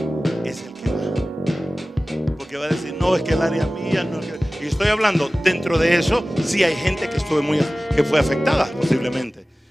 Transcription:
Already playing: D#2 G3 A#3 C#4 E4
0.25 A#1, snare, closed hi-hat
0.56 closed hi-hat
0.75 closed hi-hat
0.82 G#1 A#3 B3, kick, closed hi-hat
0.88 C#4 F#4
1.16 kick, closed hi-hat
1.36 F#1
1.46 snare, closed hi-hat
1.78 closed hi-hat
1.97 kick
2.08 D#2, closed hi-hat
2.28 kick
2.40 closed hi-hat
2.70 A#3 F#4, snare, closed hi-hat
2.89 C#4 A#4
3.01 C2 D#4 B4, kick, closed hi-hat
3.19 F#4 D#5
3.27 G#3 B3, kick
3.31 C#2 D4 F4, closed hi-hat
3.60 kick, closed hi-hat
3.81 B1
3.91 snare, closed hi-hat
4.22 closed hi-hat
4.42 kick
4.52 closed hi-hat
4.72 kick
4.84 kick, closed hi-hat
5.15 snare, closed hi-hat
5.34 F3 D4, kick
5.46 F1 G#3 F4, closed hi-hat
5.65 B3 G#4
5.73 F#1 G#3 A#3, kick, closed hi-hat
5.78 C#4 D#4
5.87 F4
6.06 kick, closed hi-hat
6.26 F1
6.36 snare, closed hi-hat
6.67 G#3, closed hi-hat
6.87 kick
6.97 A#3, closed hi-hat
7.17 G#3, kick
7.29 closed hi-hat
7.48 G#1
7.60 A#3, snare, closed hi-hat
7.91 D2, kick, closed hi-hat
8.17 D#2 G3 B3, kick, closed hi-hat
8.22 C#4 F4
8.32 F#4
8.51 kick, closed hi-hat
8.64 A#3
8.71 C#2 B3
8.81 snare, closed hi-hat
9.12 closed hi-hat

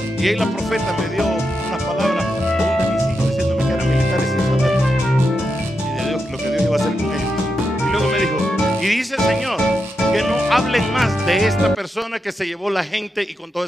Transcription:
Already playing: A1
0.00 A3 C4 E4 C5
0.18 A2, high conga, short guiro, maracas
0.38 A3 C4 E4 G4 A#4, high conga, short guiro, maracas
0.58 D2 D3 F3 A3 D4 F4 A4, high conga, long guiro, maracas
0.78 A1 A4, high conga, maracas
0.98 high conga, short guiro, maracas
1.18 D2 F3 A3 D4 E4 F4 A4 E5, high conga, short guiro, maracas
1.39 muted steel-string acoustic guitar stroke, high conga, low conga, long guiro, maracas
1.49 D2
1.59 A3 D4 A4, high conga
1.79 D3 D5, high conga, short guiro, maracas
1.98 F3 A3 D4 E4 A4 C#5, high conga, short guiro, maracas
2.19 A1 E3 A3 C#4 E4, long guiro, maracas
2.39 E2 C#5 E5, high conga
2.59 A4, high conga, short guiro, maracas
2.79 A1 A3 C#4 E4 E5, high conga, short guiro, maracas
2.99 muted steel-string acoustic guitar stroke, low conga, long guiro, maracas
3.09 A1
3.19 A3 C#4 E4 C#5, low conga, maracas
3.38 E2, low conga, short guiro, maracas
3.58 C#2 A3 C#4 E4 G4 C5, low conga, short guiro, maracas
3.79 C2 C3 E3 G3 D4 E4, high conga, long guiro, claves, maracas
3.99 G2 G4, high conga, maracas
4.18 high conga, short guiro, maracas
4.39 C2 E3 G3 D4 E4, high conga, short guiro, maracas
4.59 G4 D5, high conga, low conga, long guiro, claves, maracas
4.70 C2
4.79 G3 D4 E4 G4 A4 C5, high conga, maracas
4.98 C3 G4 A#4 C5, high conga, short guiro, claves, maracas
5.18 E3 G3 D4 E4 F4 A4, high conga, short guiro, maracas
5.38 D2 D3 F3 A3 D4 E4, high conga, long guiro, maracas
5.58 A1, high conga, claves
5.78 A4, high conga, short guiro, maracas
5.99 D2 F3 A3 D4 E4 E5, short guiro, maracas
6.18 muted steel-string acoustic guitar stroke, high conga, long guiro, maracas
6.29 D2
6.39 A3 D4 E4 D5, high conga, claves, maracas
6.58 A#1, high conga, short guiro, maracas
6.78 F3 A3 D4 D#4 E4 F4 A4, high conga, short guiro, maracas
6.98 D#2 D#3 G3 A#3 D#4 G4, high conga, long guiro, claves, maracas
7.18 A#1 D#4 G4, high conga, maracas
7.38 high conga, short guiro, maracas
7.58 D#2 G3 A#3 D#4 F4 G4 A4, high conga, short guiro, maracas
7.79 G4 A#4, muted steel-string acoustic guitar stroke, high conga, low conga, long guiro, claves, maracas
7.89 D#2
7.98 A#3 D#4 G4 C5, high conga, low conga, maracas
8.18 D#3 A#4, high conga, short guiro, claves, maracas
8.38 G3 A#3 D#4 G4 A4 C#5, high conga, short guiro, maracas
8.58 A1 A3 C#4 E4 A4, high conga, long guiro, claves, maracas
9.17 A1 A3 C#4 E4 A4, high conga, long guiro, claves, maracas
9.58 A1 A3 C#4 E4 A4, high conga, long guiro, claves, maracas
9.98 A1 A3 C#4 E4 A4, high conga, long guiro, claves, maracas
10.18 D2 D3 A3 D4 A4 D5, high conga, long guiro, claves, maracas
10.22 F4
10.29 D2
10.38 F4, high conga, maracas
10.58 D3 A3 D4 F4 A4, high conga, short guiro, maracas
10.78 A1 A#4, high conga, short guiro, maracas
10.98 G1 D4 G4, muted steel-string acoustic guitar stroke, high conga, low conga, long guiro, claves, maracas
11.18 G4, high conga, maracas
11.38 G1 G3 A#3 D4 F4 G4, high conga, short guiro, claves, maracas
11.58 G3 A#3 C#4 D4 G4, high conga, short guiro, maracas

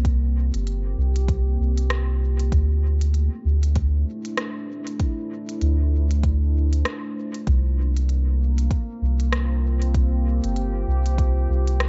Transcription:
Already playing: C2 A#3 C4 F4 G4 C5
0.05 kick, closed hi-hat
0.54 G1, closed hi-hat
0.67 closed hi-hat
0.98 C2
1.16 closed hi-hat
1.28 kick, closed hi-hat
1.60 C2
1.77 closed hi-hat
1.90 cross-stick, closed hi-hat
2.39 closed hi-hat
2.52 D2 A3, kick, closed hi-hat
2.79 D4
2.99 E4, closed hi-hat
3.14 closed hi-hat
3.45 D2
3.63 closed hi-hat
3.76 kick, closed hi-hat
4.25 closed hi-hat
4.37 cross-stick, closed hi-hat
4.87 closed hi-hat
5.00 kick, closed hi-hat
5.49 closed hi-hat
5.61 D2, closed hi-hat
6.11 closed hi-hat
6.23 kick, closed hi-hat
6.73 closed hi-hat
6.85 cross-stick, closed hi-hat
7.34 closed hi-hat
7.47 C2 A#3, kick, closed hi-hat
7.96 closed hi-hat
8.09 closed hi-hat
8.26 C4
8.58 closed hi-hat
8.71 kick, closed hi-hat
8.87 F4
9.02 C2
9.20 closed hi-hat
9.32 cross-stick, closed hi-hat
9.72 G4 C5
9.82 closed hi-hat
9.94 kick, closed hi-hat
10.44 G1, closed hi-hat
10.56 closed hi-hat
10.87 C2
11.06 closed hi-hat
11.18 kick, closed hi-hat
11.49 C2
11.67 closed hi-hat
11.80 cross-stick, closed hi-hat

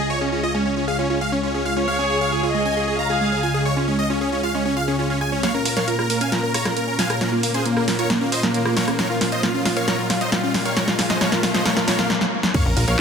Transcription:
Already playing: C#2 C#3 G#3 F4 G#4
0.10 F4 C#5
0.21 C#4 G#4
0.32 C#4 F4
0.43 F4 D#5
0.54 G#3 C#4
0.65 C#4
0.77 C#4 F4
0.88 G#4 F5
0.99 C#4 F4
1.10 C#4 F4
1.21 G#3 F5
1.32 C#4
1.43 C#4 F4
1.54 C#4 G#4
1.65 F4 F5
1.77 C#4 F4
1.88 G#3 C#5 F5
1.99 C#4 G#4
2.10 F4 G#4
2.21 G#4 F5
2.32 F4 G#4
2.43 F4 G#4
2.54 G#3 G#4 D#5
2.65 C#4 G#5
2.77 F4 G#4
2.88 G#4
2.99 F4 F5 A#5
3.10 F4 G#4
3.21 G#3 G#4
3.32 C#4 G#4
3.43 F4 G#5
3.54 G#4
3.65 F4 C#5
3.76 C#4 F4
3.88 G#3 C#4
3.99 C#4 D#5
4.10 C#4 F4
4.21 C#4 G#4
4.32 C#4 F4
4.43 F4 F5
4.54 G#3 C#4
4.65 C#4
4.77 F4 F5
4.88 C#4 G#4
4.99 C#4 F4
5.10 C#4 F4
5.21 G#3 G#5
5.32 C#4
5.43 A#2 A#3 C#4 F4 C#5 F5, snare, closed hi-hat, riser
5.54 C#4 A#4
5.65 F4 A#4, open hi-hat
5.77 A#4 C#5 F5, snare, closed hi-hat
5.88 F4 A#4, closed hi-hat
5.99 F4 A#4, cross-stick
6.10 A#3 A#4, open hi-hat
6.21 C#4 F5 G#5, closed hi-hat
6.32 F4 A#4, snare, closed hi-hat
6.43 A#4
6.54 F4 C#5 A#5, cross-stick, open hi-hat
6.65 F4 A#4, cross-stick, snare, closed hi-hat
6.76 A#3 A#4, closed hi-hat
6.88 C#4 A#4
6.99 F4 F5 G#5, snare, open hi-hat
7.10 A#4, cross-stick, closed hi-hat
7.21 C#4 F4 A#4, snare, closed hi-hat
7.32 A#3 F4
7.43 A#3, open hi-hat
7.54 C#4 G#4 C5, closed hi-hat
7.65 A#3 F4, closed hi-hat
7.77 A#3 A#4, cross-stick
7.88 A#3 F4, snare, open hi-hat
7.99 F4 A#4 C#5, closed hi-hat
8.10 A#3, snare, closed hi-hat
8.21 A#3 C#4
8.32 F4 C5 D#5, open hi-hat
8.43 A#3 A#4, snare, closed hi-hat
8.54 A#3 F4, closed hi-hat
8.65 A#3 F4, cross-stick
8.77 A#3 A#4 C#5, snare, open hi-hat
8.88 A#3 C#4, cross-stick, closed hi-hat
8.99 F4 A#4 C#5, snare, closed hi-hat
9.10 F4 A#4
9.21 F4, snare, open hi-hat
9.32 F4 C5 D#5, closed hi-hat
9.43 A#3 F4, snare, closed hi-hat
9.54 C#4 F4
9.65 F4, snare, open hi-hat
9.77 A#4 C#5 F5, closed hi-hat
9.88 F4 A#4 C#5, snare, closed hi-hat
9.99 F4 A#4
10.10 F4, snare, open hi-hat
10.21 F4 C5 D#5, closed hi-hat
10.32 A#3 F4, snare, closed hi-hat
10.43 C#4 F4
10.54 F4, snare, open hi-hat
10.65 A#4 C#5 F5, closed hi-hat
10.77 F4 A#4 C#5, snare, closed hi-hat
10.88 F4 A#4, snare
10.99 F4, snare, open hi-hat
11.10 F4 C5 D#5, snare
11.21 F4 A#4 C#5, snare, closed hi-hat
11.32 F4 A#4, snare
11.43 F4, snare, open hi-hat
11.54 F4 C5 D#5, snare, closed hi-hat
11.65 F4 A#4 C#5, snare, closed hi-hat
11.77 F4 A#4, snare
11.88 F4 A#4 C#5, snare, open hi-hat
11.99 F4 A#4, snare, closed hi-hat
12.10 snare
12.21 snare
12.43 snare
12.54 F3 A#3 C#4 C#5 F5, kick, closed hi-hat, crash, sub drop
12.65 A#1 C#4 A#4
12.77 A#1 F4 A#4, open hi-hat, ride
12.88 A#1 A#4 C#5 F5, closed hi-hat

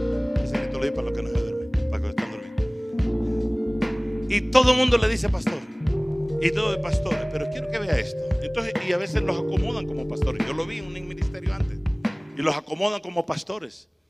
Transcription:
Already playing: A#1 A#3 C4 D4 A#4 C5
0.12 D5, closed hi-hat
0.36 G1, kick
0.53 C5, finger snap, snare, closed hi-hat
0.94 A1 A#4, closed hi-hat
1.35 A#4, kick, closed hi-hat
1.61 D2
1.74 D2 C5, kick, closed hi-hat
2.17 finger snap, snare, closed hi-hat
2.42 closed hi-hat
2.58 A4, kick, closed hi-hat
2.93 A#3
2.98 A#1 A3, kick, closed hi-hat
3.02 C#4
3.07 D4 F4
3.40 closed hi-hat
3.65 G1
3.81 finger snap, snare, closed hi-hat
4.22 A1, closed hi-hat
4.63 kick, closed hi-hat
4.88 A#1, kick
5.02 A#1, kick, closed hi-hat
5.28 kick
5.45 finger snap, snare, closed hi-hat
5.71 closed hi-hat
5.80 D#3
5.85 D#1 D3, kick, closed hi-hat
5.89 F4 G4
5.93 G4
6.28 A#4, closed hi-hat
6.64 C#5
6.69 D5, closed hi-hat
6.93 F1, kick
7.10 D#5, finger snap, snare, closed hi-hat
7.51 D1 D5, closed hi-hat
7.92 C5, kick, closed hi-hat
8.17 D#1
8.31 D#1, kick, closed hi-hat
8.74 finger snap, snare, closed hi-hat
9.09 D#3
9.13 D4, kick, closed hi-hat
9.18 F4 A#4
9.22 G4
9.57 D#1 A4, kick, closed hi-hat
9.98 closed hi-hat
10.22 D1, kick
10.38 finger snap, snare, closed hi-hat
10.80 D#1, closed hi-hat
11.21 kick, closed hi-hat
11.46 G1, kick
11.60 G1, kick, closed hi-hat
11.86 kick
12.03 finger snap, snare, closed hi-hat
12.29 closed hi-hat
12.42 D#3 D4, closed hi-hat
12.47 F4 G4 A4

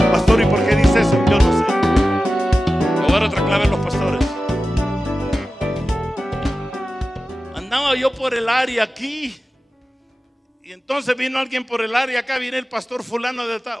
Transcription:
Already playing: F#3 B4 E5 D6
0.00 A1 B3 G4 B4 D5 E5, closed hi-hat
0.14 muted clean electric guitar stroke, closed hi-hat
0.27 A1 E3 G3 B3 C#4 F#4 F#5 C#6, muted clean electric guitar stroke, kick, closed hi-hat
0.42 G1 G4 C#5 F#5, closed hi-hat
0.56 G2 C#4 G4 C#5 F#5, closed hi-hat
0.71 G1, closed hi-hat
0.84 A1 G3 B3 C#4 F#4 G4 C#5 F#5, kick, snare
0.98 A1, muted clean electric guitar stroke, high tom
1.12 G3 B3 C#4 F#4, muted clean electric guitar stroke, mid tom
1.27 C#2 G4 C#5 F#5, floor tom
1.39 E2 G4 A4 C#5 E5 F#5 E6, kick, closed hi-hat
1.55 muted clean electric guitar stroke, closed hi-hat
1.68 G3 B3 C#4 G4 F#5, muted clean electric guitar stroke, closed hi-hat
1.83 E2 G4 C#5 F#5, closed hi-hat
1.96 G2, kick, snare, clap
2.11 G4 C#5 G5
2.24 G3 B3 C#4 F#4 G4 C#5 F#5, closed hi-hat
2.39 muted clean electric guitar stroke, closed hi-hat
2.53 kick, closed hi-hat
2.67 E2, muted clean electric guitar stroke, closed hi-hat
2.80 E3 G3 B3 D4 F#4 G4 C#5 F#5, closed hi-hat
2.95 G3 F#4 B4, muted clean electric guitar stroke, closed hi-hat
3.09 E2, kick, snare, clap
3.23 muted clean electric guitar stroke
3.31 C4
3.36 G1 G3 A3 B3 C#4 D4 E4 G4 B4 D5 F#5 B5, closed hi-hat
3.51 muted clean electric guitar stroke, closed hi-hat
3.64 G1 B3 G4 B4 E5, kick, closed hi-hat
3.79 muted clean electric guitar stroke, closed hi-hat
3.92 G1 A3 B3 D4 G4, muted clean electric guitar stroke, closed hi-hat
4.07 G4 B4 E5, closed hi-hat
4.21 D4, muted clean electric guitar stroke, kick, snare, clap
4.35 G4 B4 E5
4.48 A1 A3 B3 D4 F#4 G4 B4 E5, closed hi-hat
4.63 muted clean electric guitar stroke, closed hi-hat
4.76 B1 D4 G4 B4 E5, kick, closed hi-hat
4.91 muted clean electric guitar stroke
5.05 G1 A3 B3 D4 E4, muted clean electric guitar stroke, closed hi-hat
5.20 G3 E4 G4 B4 E5, closed hi-hat
5.33 G2, muted clean electric guitar stroke, kick, snare, clap
5.48 muted clean electric guitar stroke
5.61 G1 A3 B3 D4 E4 G4 B4 D5 E5, closed hi-hat
5.75 D#1, muted clean electric guitar stroke, closed hi-hat
5.88 E1 G4 A4 C#5 F#5, kick, closed hi-hat
6.03 muted clean electric guitar stroke, closed hi-hat
6.17 G3 B3 C#4 G4 F#5, muted clean electric guitar stroke, closed hi-hat
6.31 E1 G4 C#5 F#5, closed hi-hat
6.45 G1, kick, snare, clap
6.60 G4 C#5 G5
6.73 G3 B3 C#4 F#4 G4 C#5 F#5, closed hi-hat
6.88 muted clean electric guitar stroke, closed hi-hat
7.01 kick, closed hi-hat
7.15 E1, muted clean electric guitar stroke
7.29 E2 G3 B3 C#4 F#4 G4 C#5 F#5, closed hi-hat
7.44 G3 F#4 C#5, muted clean electric guitar stroke, closed hi-hat
7.57 B1 F#4, kick, snare, clap
7.72 muted clean electric guitar stroke
7.85 G1 A3 B3 D4 E4 G4 B4 D5 F#5 B5, closed hi-hat
8.00 muted clean electric guitar stroke, closed hi-hat
8.13 G1 E4 G4 B4 E5, kick, closed hi-hat
8.28 muted clean electric guitar stroke
8.40 G1 A3 B3 D4 E4, muted clean electric guitar stroke, closed hi-hat
8.56 G4 B4 E5, closed hi-hat
8.69 muted clean electric guitar stroke, kick, snare, clap
8.83 G4 B4 E5, closed hi-hat
8.97 A1 A3 B3 D4 E4 G4 B4 E5, closed hi-hat
9.12 muted clean electric guitar stroke, closed hi-hat
9.26 B1, muted clean electric guitar stroke, kick, closed hi-hat
9.40 muted clean electric guitar stroke, closed hi-hat
9.53 G1 A3 B3 D4 E4 G4 B4 E5, closed hi-hat
9.68 B3 G4 B4 D5 E5, closed hi-hat
9.82 G2, muted clean electric guitar stroke, kick, clap
9.96 muted clean electric guitar stroke
10.09 G1 A3 B3 D4 F#4 G4 B4 D5 E5, clap
10.24 F#1, muted clean electric guitar stroke, clap

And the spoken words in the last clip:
Pastor, ¿y por qué dice eso? Yo no sé. Le voy a dar otra clave a los pastores. Andaba yo por el área aquí. Y entonces vino alguien por el área acá, viene el pastor fulano de tal.